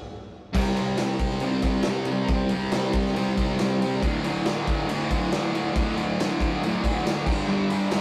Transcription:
0.53 distorted electric guitar C3 G3, kick, crash
0.58 distorted electric guitar C4
0.75 distorted electric guitar C4, ride
0.79 distorted electric guitar G3
0.97 distorted electric guitar C3 G3, snare, ride
1.02 distorted electric guitar C4
1.19 kick, ride
1.30 snare
1.40 distorted electric guitar C3 G3, ride
1.46 distorted electric guitar C4
1.62 distorted electric guitar C4, kick, ride
1.67 distorted electric guitar G3
1.82 distorted electric guitar C3, snare, ride
1.88 distorted electric guitar G3 C4
2.05 distorted electric guitar C4, ride
2.11 distorted electric guitar G3
2.28 distorted electric guitar C3 G3, kick, ride
2.33 distorted electric guitar C4
2.49 distorted electric guitar C4, ride
2.54 distorted electric guitar G3
2.72 distorted electric guitar C3 G3, snare, ride
2.77 distorted electric guitar C4
2.93 kick, ride
3.06 snare
3.14 distorted electric guitar C3 G3 C4, ride
3.36 distorted electric guitar G3 C4, kick, ride
3.57 distorted electric guitar C3 G3, snare, ride
3.61 distorted electric guitar C4
3.80 distorted electric guitar C4, ride
3.84 distorted electric guitar G3
4.01 distorted electric guitar D2 A2, kick, ride
4.05 distorted electric guitar D3
4.24 distorted electric guitar D3, ride
4.28 distorted electric guitar A2
4.45 distorted electric guitar D2 A2, snare, ride
4.50 distorted electric guitar D3
4.67 kick, ride
4.88 distorted electric guitar D2 A2, ride
4.93 distorted electric guitar D3
5.10 distorted electric guitar D3, kick, ride
5.15 distorted electric guitar A2
5.31 distorted electric guitar D2 A2, snare, ride
5.36 distorted electric guitar D3
5.53 distorted electric guitar D3, ride
5.57 distorted electric guitar A2
5.74 distorted electric guitar D2 A2, kick, ride
5.79 distorted electric guitar D3
5.97 distorted electric guitar D3, ride
6.01 distorted electric guitar A2
6.20 distorted electric guitar D2 A2, snare, ride
6.24 distorted electric guitar D3
6.40 kick, ride
6.62 distorted electric guitar D2 A2, ride
6.66 distorted electric guitar D3
6.83 distorted electric guitar D3, kick, ride
6.87 distorted electric guitar A2
7.04 distorted electric guitar D2 A2, snare, ride
7.09 distorted electric guitar D3
7.26 distorted electric guitar D3 G3, kick, crash
7.31 distorted electric guitar G2
7.47 distorted electric guitar G2 D3, transistor combo organ G4 B4 D5
7.52 distorted electric guitar G3
7.68 distorted electric guitar G3, ride
7.73 distorted electric guitar D3
7.90 distorted electric guitar G2 D3, snare, ride
7.94 distorted electric guitar G3

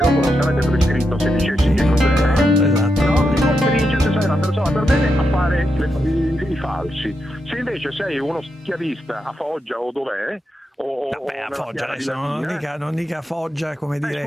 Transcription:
0.04 upright bass C#2, nylon-string guitar C#3 F3 B3 D#4, resonator guitar played with a steel bar C#4, kick, closed hi-hat
0.23 upright bass C#2, resonator guitar played with a steel bar B3, cross-stick, closed hi-hat
0.42 closed hi-hat
0.62 nylon-string guitar F3 B3 D#4, kick, closed hi-hat
0.81 upright bass G#1, nylon-string guitar G#2, kick, cross-stick, closed hi-hat
1.00 closed hi-hat
1.20 nylon-string guitar F3 B3 D#4, closed hi-hat
1.39 upright bass G2, kick, closed hi-hat
1.58 upright bass C2, nylon-string guitar C3 D#3 A#3 D4, kick, cross-stick, closed hi-hat
1.78 upright bass C2, nylon-string guitar D#3 A#3 D4, closed hi-hat
1.97 resonator guitar played with a steel bar C4, closed hi-hat
2.17 kick, cross-stick, closed hi-hat
2.36 upright bass G2, nylon-string guitar G2 D#3 A#3 D4, resonator guitar played with a steel bar D4, kick, closed hi-hat
2.56 closed hi-hat
2.76 cross-stick, closed hi-hat
2.96 upright bass C2, nylon-string guitar D#3 A#3 D4, resonator guitar played with a steel bar D4, kick, closed hi-hat
3.16 upright bass C2, nylon-string guitar C3, kick, closed hi-hat
3.37 upright bass C2, nylon-string guitar D#3 A#3 D4, cross-stick, closed hi-hat
3.42 resonator guitar played with a steel bar C4
3.58 resonator guitar played with a steel bar C4, closed hi-hat
3.78 resonator guitar played with a steel bar C4, kick, closed hi-hat
4.00 nylon-string guitar G2 D#3 A#3 D4, upright bass G2, kick, cross-stick, closed hi-hat
4.21 closed hi-hat
4.43 closed hi-hat
4.65 upright bass C2, nylon-string guitar D#3 A#3 D4, kick, closed hi-hat
4.87 upright bass C2, nylon-string guitar C3 D#3, resonator guitar played with a steel bar C4, kick, crash
4.91 nylon-string guitar A#3 D4

